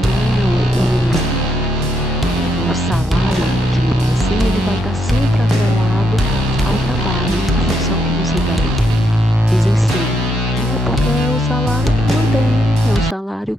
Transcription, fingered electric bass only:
X:1
M:4/4
L:1/16
Q:"Swing" 1/4=55
K:Bm
V:1 name="Fingered electric bass" clef=bass
B,,,,4 D,,,4 ^E,,,2 B,,,, B,,,,4 F,,,- | F,,,2 A,,,4 =C,,,2 C,,, B,,,, G,,, E,,,3 ^E,,, C,,, | A,,,4 B,,,4 D,,2 A,,, A,,,4 E,, |]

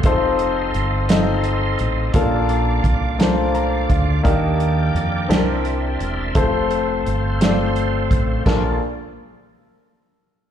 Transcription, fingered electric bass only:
X:1
M:6/8
L:1/8
Q:3/8=57
K:Bb
V:1 name="Fingered electric bass" clef=bass
F,,,2 G,,,3 A,,, | B,,,2 C,,3 D,, | E,,2 F,, C,,2 =E,,, | F,,,2 G,,,3 A,,, |
B,,, z4 z |]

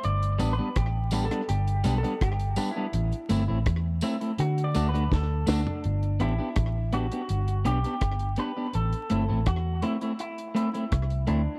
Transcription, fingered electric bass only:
X:1
M:4/4
L:1/16
Q:1/4=83
K:G
V:1 name="Fingered electric bass" clef=bass
G,,,2 A,,, z A,,,3 z G,,,2 B,,, z G,,,2 z2 | A,,, z G,,, A,,, E,,2 z2 D,2 D,,2 D,,2 D,, z | G,,,2 A,,, z A,,,3 z G,,,2 B,,, z G,,,2 z2 | A,,, z G,,, A,,, E,,2 z6 C,,2 D,, z |]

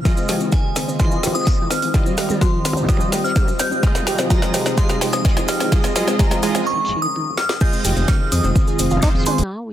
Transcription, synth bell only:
X:1
M:4/4
L:1/16
Q:1/4=127
K:Fm
V:1 name="Synth bell"
z4 a4 c'3 e'3 f'2 | z4 c'4 e'3 f'3 g'2 | z4 b4 c'3 e'3 f'2 | z4 b4 d'3 e'3 f'2 |
g'4 f'2 e'8 c'2 |]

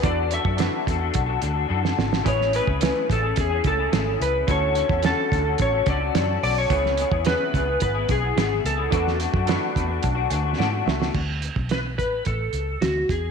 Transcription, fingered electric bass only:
X:1
M:4/4
L:1/16
Q:1/4=108
K:Dlyd
V:1 name="Fingered electric bass" clef=bass
E,,3 F,,2 z E,,2 B,,,2 D,,2 F,,2 G,,,2 | A,,,3 C,,2 z A,,,2 E,,2 C,,2 G,,,2 C,,2 | D,,3 E,,2 z D,,2 A,,,2 C,,2 F,,2 B,,,2 | C,,3 E,,2 z C,,2 G,,,2 B,,,2 G,,,2 C,,2 |
E,,3 F,,2 z E,,2 B,,,2 D,,2 G,,2 C,,2 | D,,3 B,,,3 A,,,2 A,,,2 C,,2 D,,2 E,,2 |]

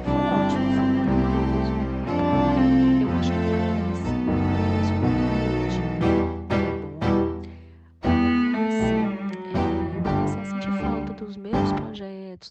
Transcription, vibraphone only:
X:1
M:4/4
L:1/8
Q:1/4=121
K:Em
V:1 name="Vibraphone"
z8 | z8 | z8 | [EGB] z [EGB] z [EGB] z3 |
z8 | z8 |]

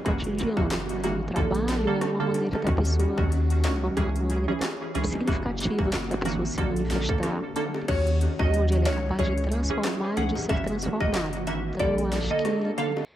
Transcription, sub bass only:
X:1
M:4/4
L:1/16
Q:"Swing 16ths" 1/4=92
K:Ebphr
V:1 name="Sub bass" clef=bass
G,,,3 G,,,3 A,,,2 B,,,4 z4 | E,,3 E,,3 D,,2 D,,4 z2 D,, z | G,,,3 G,,,3 A,,,2 B,,,4 z4 | E,,3 E,,3 D,,2 D,,4 z2 D,, z |
G,,,3 G,,,3 A,,,2 B,,,4 z4 |]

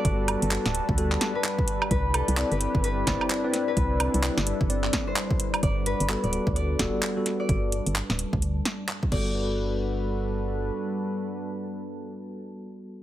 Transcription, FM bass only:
X:1
M:4/4
L:1/16
Q:"Swing 16ths" 1/4=129
K:G
V:1 name="FM bass" clef=bass
G,,,3 G,,, z D,,, z D,,3 z6 | C,,3 C,, z G,,, z G,,,3 G,,, z4 z | C,,3 C,, z G,,, z G,,,3 z6 | G,,,3 G,,, z D,,, z D,,3 D,,, z4 z |
G,,,3 G,,, z D,,, z D,,3 z4 G,,,2- | G,,,12 z4 | z16 |]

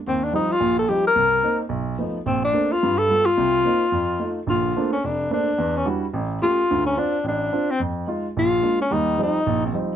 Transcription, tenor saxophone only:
X:1
M:4/4
L:1/8
Q:"Swing" 1/4=217
K:Bb
V:1 name="Tenor saxophone"
C D E F2 A G B- | B3 z4 z | C D2 F2 A2 F- | F6- F z |
F3 _D =D2 D2- | D _D z4 ^E2- | ^E _D =D2 D3 C | z4 F3 _D |
E2 E3 C z2 |]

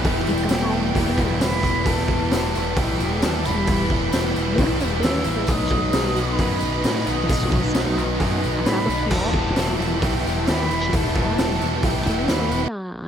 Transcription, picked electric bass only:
X:1
M:4/4
L:1/8
Q:1/4=133
K:Em
V:1 name="Picked electric bass" clef=bass
E,,, E,,, E,,,2 E,,, E,,, E,,, E,,, | E,,,2 E,,, E,,, B,,, E,,, ^D,, E,,, | E,,,2 E,,, E,,, B,,, E,,, ^D,, A,,, | B,,,2 B,,, B,,, F,, B,,, A,, B,,, |
B,,,2 B,,, B,,, F,, B,,, A,, B,,, | E,,,2 E,,, E,,, B,,, E,,, ^D,, E,,, | E,,,2 E,,, E,,, B,,, E,,, ^D,, E,,, |]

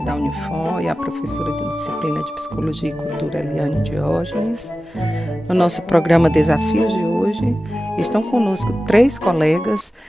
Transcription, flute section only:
X:1
M:4/4
L:1/16
Q:1/4=98
K:Amix
V:1 name="Flute section"
b a g2 a b c'2 d'8 | z2 d3 e c2 d2 c2 d2 e2 | f e d2 e f g2 a8 | [K:C#mix] z2 g3 a g2 b2 a2 b2 c'2 |]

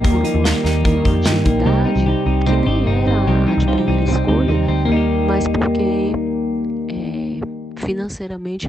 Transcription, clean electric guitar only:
X:1
M:4/4
L:1/16
Q:1/4=149
K:Eb
V:1 name="Clean electric guitar"
[B,EG]2 E2 F G E2 B,2 G2 E2 B,2 | G,2 E2 G2 E2 C2 G2 E2 C2 | G,2 E2 F G E2 C2 G2 E2 C2 | [B,EG]16- |
[B,EG]16 |]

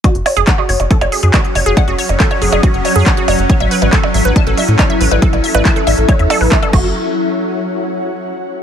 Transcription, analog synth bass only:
X:1
M:4/4
L:1/16
Q:1/4=139
K:F#m
V:1 name="Analog synth bass" clef=bass
z F,,, z F,,, z2 F,,, F,,, z F,,, z F,, z2 F,,, F,,, | z F,,, z F,,, z2 F,,, F,,, z F,,, z F,, z2 F,,, F,,, | z A,,, z A,,, z2 A,,, A,,, z A,,, z A,, z2 A,,, A,,, | z A,,, z A,,, z2 A,,, A,,, z E,, z A,,, z2 F,,,2 |
z16 |]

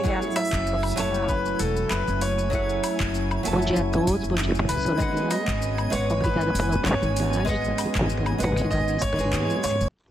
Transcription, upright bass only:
X:1
M:4/4
L:1/16
Q:"Swing 16ths" 1/4=97
K:F#dor
V:1 name="Upright bass" clef=bass
z3 F,,,3 F,,,4 E,,, z F,,, F,,,3- | F,,,2 z F,,,3 F,,, z F,,, z F,,, F,,,3 C,, z | z3 G,,,3 G,,,4 F,,, z G,,, G,,,3- | G,,,2 z G,,,3 G,,, z G,,, z G,,, G,,, G,, z G,, F,,, |]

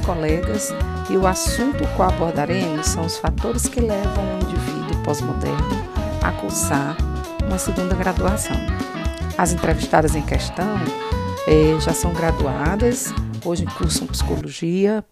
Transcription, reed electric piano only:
X:1
M:4/4
L:1/16
Q:"Swing 16ths" 1/4=116
K:B
V:1 name="Reed electric piano"
z2 [E,G,A,D] [A,D] z [E,G,A,D] z3 [E,G,A,D] z [E,G,A,D] z [E,G,A,D] z [E,G,A,D] | z [=A,C] [D,G,A,C] z B,, z [D,G,A,C] [A,C] z [D,G,A,C] z B,, z [D,G,A,C] B,, [D,G,A,C] | z2 [D,G,=A,C] [A,C] z [D,G,A,C] z B,, z [D,G,A,C] B,, [D,G,A,C] B,, z [D,G,A,C] [A,C] | z [A,D] [E,G,A,D] z3 [E,G,A,D] [A,D] z [E,G,A,D] z3 [E,G,A,D] z [E,G,A,D] |
z2 [E,G,A,D] [A,D] z [E,G,A,D] z3 [E,G,A,D] z [E,G,A,D] z2 [E,G,A,D] [A,D] | z [=A,C] [D,G,A,C] z B,, z [D,G,A,C] [A,C] z [D,G,A,C] z B,, z [D,G,A,C] B,, [D,G,A,C] | B,, z [D,G,=A,C] z2 [D,G,A,C] z B,, z [D,G,A,C] B,, [D,G,A,C] [A,C] B,, [D,G,A,C] z |]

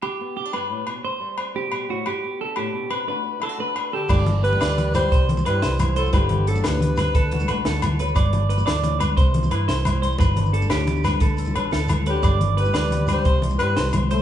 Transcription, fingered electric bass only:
X:1
M:12/8
L:1/8
Q:3/8=118
K:G
V:1 name="Fingered electric bass" clef=bass
z12 | z12 | G,,,3 D,,3 C,,2 G,, C,,3 | G,,,3 D,,3 D,,2 A,,, D,,3 |
G,,,3 D,,3 C,,2 G,, C,,3 | G,,,3 D,,3 D,,2 A,,, D,,3 | G,,,3 D,,3 C,,2 G,, C,,3 |]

